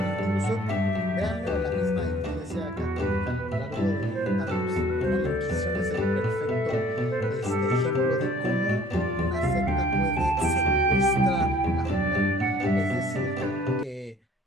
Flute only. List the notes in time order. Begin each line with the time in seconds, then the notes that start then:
Already playing: A4
0.70 G4
1.45 G4
2.24 D4
2.50 E4
2.76 F#4
3.00 B4
3.51 E5
3.77 D5
4.14 C5
4.26 B4
4.51 A4
4.90 B4
5.02 C5
5.26 D5
6.00 B4
6.49 E5
6.73 D5
7.10 C5
7.22 B4
7.47 A4
7.84 B4
7.96 C5
8.21 D5
8.96 D5
9.32 E5
9.44 F5
9.67 G5
10.17 A5
10.42 G5
11.90 D5
12.40 F#5
12.64 E5
13.15 D5
13.42 B4